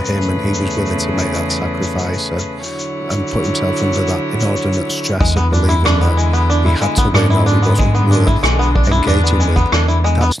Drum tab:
SH |x-x---x-x-x---x-x-x---x-x-x--x--|x-x---x-x-x---x-x-x---x-x-x---x-|x-x-x-x-x-x-x-x-x---x-x-x-x-x-x-|x-x-x-x-x-x--xx-x-x-x-x-x-x-x-x-|
SD |--------------------------------|--------------------------------|--------r---------------r-------|--------r---------------r-------|
BD |--------------------------------|--------------------------------|o---------------------o---------|o-----o-----o---------o---------|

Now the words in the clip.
him and he was willing to make that sacrifice and and put himself under that inordinate stress of believing that he had to win or he wasn't worth engaging with, that's